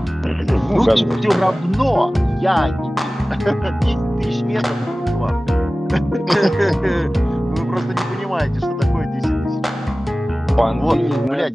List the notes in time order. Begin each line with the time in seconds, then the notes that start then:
Already playing: D#3 G3 C#4 F4
0.07 D#2, closed hi-hat
0.47 A#1 C#3 A#3 C4 G#4, kick, closed hi-hat
0.89 A#2, closed hi-hat
1.12 clap
1.31 clap, closed hi-hat
1.73 G#1, closed hi-hat
1.95 F4
2.14 G#1 C3 G#3 A#3 G5, kick, closed hi-hat
2.56 D#2 D#4, kick, closed hi-hat
2.78 D#4
2.98 clap, closed hi-hat
3.19 C2, closed hi-hat
3.39 G#2 G#4, closed hi-hat
3.61 D#2
3.80 A#1 C#3 A#3 C4 G#4, kick, closed hi-hat
4.23 A#2, closed hi-hat
4.65 clap, closed hi-hat
4.87 F4
5.06 G#1, closed hi-hat
5.28 A#4, kick
5.47 D#2 D#3 G3 C#4 F4 A#4, kick, closed hi-hat
5.90 C#2, closed hi-hat
6.11 A#4
6.31 clap, closed hi-hat
6.53 G2, closed hi-hat
6.73 A#1, closed hi-hat
6.95 C#2
7.13 A#1 C#3 A#3 C4 G#4, kick, closed hi-hat
7.56 A#2, closed hi-hat
7.78 clap
7.98 clap, closed hi-hat
8.40 G#1, closed hi-hat
8.62 F4
8.80 G#1 C3 G#3 A#3 G5, kick, closed hi-hat
9.23 D#2 D#4, kick, closed hi-hat
9.45 D#4
9.65 clap, closed hi-hat
9.87 C2, closed hi-hat
10.07 G#2 G#4, closed hi-hat
10.28 D#2
10.47 A#1 C#3 A#3 C4 G#4, kick, closed hi-hat
10.90 A#2 F4, closed hi-hat
11.12 C#4, clap